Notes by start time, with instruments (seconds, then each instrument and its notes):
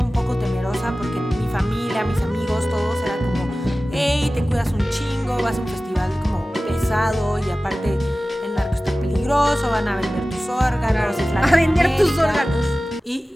Already playing: reed electric piano C#3 C#4 E4 B4
0.01 fingered electric bass A#1, kick
0.13 fingered electric bass B1, reed electric piano B2 B3 D#4 A#4, tenor saxophone F#4, kick, closed hi-hat
0.28 reed electric piano B2 B3 D#4 A#4
0.45 closed hi-hat
0.72 clean electric guitar F#3 A#3 D#4 F#4, tenor saxophone G#4, cross-stick, closed hi-hat
0.88 high conga, low conga
1.02 reed electric piano B2 B3 D#4 A#4, closed hi-hat, low conga
1.16 clean electric guitar F#3 A#3 D#4 F#4
1.31 fingered electric bass A#1, tenor saxophone F#4, kick, closed hi-hat
1.59 fingered electric bass A#1, tenor saxophone G#4, kick, closed hi-hat
1.88 clean electric guitar F#3 A#3 D#4 F#4, cross-stick, closed hi-hat, muted conga
2.05 fingered electric bass F#1, high conga
2.16 fingered electric bass E2, reed electric piano E3 B3 C#4 G#4, tenor saxophone A#4, kick, closed hi-hat, high conga
2.31 tenor saxophone B4
2.47 fingered electric bass E2, closed hi-hat
2.61 reed electric piano E3 B3 C#4 G#4
2.77 closed hi-hat, muted conga
2.91 closed hi-hat
3.05 clean electric guitar E3 B3 C#4 G#4, muted fingered electric bass stroke, cross-stick, closed hi-hat, muted conga
3.21 fingered electric bass B1, high conga, low conga
3.33 reed electric piano E3 B3 C#4 B4, closed hi-hat, low conga
3.49 clean electric guitar E3 B3 C#4 G#4, cross-stick
3.64 fingered electric bass B1, snare, muted conga
3.94 muted fingered electric bass stroke, high tom
4.08 fingered electric bass C#2
4.22 clean electric guitar E3 B3 C#4 G#4, mid tom
4.37 fingered electric bass D#2, mid tom, high conga
4.50 fingered electric bass G1, floor tom, muted conga, high conga
4.66 floor tom
4.78 fingered electric bass G#1, reed electric piano G#3 B3 F#4 A#4, tenor saxophone A#4, kick, crash
5.10 closed hi-hat
5.24 tenor saxophone F#4
5.37 clean electric guitar F#3 B3 D#4 A#4, cross-stick, closed hi-hat
5.53 high conga, low conga
5.66 tenor saxophone F#4, closed hi-hat, muted conga, low conga
5.95 fingered electric bass F#1, tenor saxophone D#4, kick, closed hi-hat, muted conga
6.11 closed hi-hat
6.23 fingered electric bass F#1, reed electric piano G#3 F#4 A#4 C#5, kick, closed hi-hat
6.53 clean electric guitar F#3 B3 D#4 A#4, tenor saxophone E4, cross-stick, closed hi-hat
6.69 fingered electric bass E1, high conga
6.82 fingered electric bass F#1, reed electric piano F#3 F#4 A#4 E5, kick, closed hi-hat, muted conga, high conga, low conga
7.08 tenor saxophone F4
7.13 fingered electric bass F#1, tenor saxophone F#4, closed hi-hat
7.41 tenor saxophone G#4, closed hi-hat, muted conga
7.65 tenor saxophone A4
7.70 clean electric guitar F#3 C#4 E4 A#4, tenor saxophone A#4, muted fingered electric bass stroke, cross-stick, closed hi-hat, muted conga
7.85 fingered electric bass C#2, high conga, low conga
8.00 closed hi-hat, muted conga, low conga
8.29 closed hi-hat
8.55 reed electric piano F#3 F#4 A#4 E5, kick, closed hi-hat
8.72 kick
8.86 fingered electric bass C#2, clean electric guitar F#3 C#4 E4 A#4, cross-stick, closed hi-hat, muted conga
9.02 high conga
9.13 fingered electric bass G#1, reed electric piano G#3 B3 F#4 A#4, kick, closed hi-hat, high conga, low conga
9.45 tenor saxophone A#4, closed hi-hat
9.74 closed hi-hat, muted conga
9.89 tenor saxophone F#4
10.02 clean electric guitar F#3 B3 D#4 A#4, cross-stick, closed hi-hat
10.17 high conga, low conga
10.31 tenor saxophone F#4, closed hi-hat, muted conga, low conga
10.60 fingered electric bass B1, tenor saxophone D#4, kick, closed hi-hat, muted conga
10.88 fingered electric bass A#1, reed electric piano G#3 F#4 A#4 B4, tenor saxophone F4, kick, closed hi-hat, muted conga
11.16 fingered electric bass D2, reed electric piano D3 C4 F4 E5, clean electric guitar F3 C4 E4 A4, cross-stick, closed hi-hat
11.33 fingered electric bass A1, high conga
11.46 fingered electric bass F1, closed hi-hat, high conga, low conga
11.74 fingered electric bass F#1, reed electric piano F#3 C#4 E4 A#4, tenor saxophone F#4, kick, closed hi-hat
12.05 tenor saxophone G#4, closed hi-hat, muted conga
12.34 clean electric guitar F#3 C#4 E4 A#4, tenor saxophone A#4, muted fingered electric bass stroke, cross-stick, closed hi-hat, muted conga
12.47 fingered electric bass C#2, high conga, low conga
12.62 closed hi-hat, low conga
12.91 closed hi-hat, high conga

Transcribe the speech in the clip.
un poco temerosa porque mi familia, mis amigos, todos era como, hey, te cuidas un chingo, vas a un festival como pesado y aparte el narco está peligroso, van a vender tus órganos, es A vender tus órganos. Y,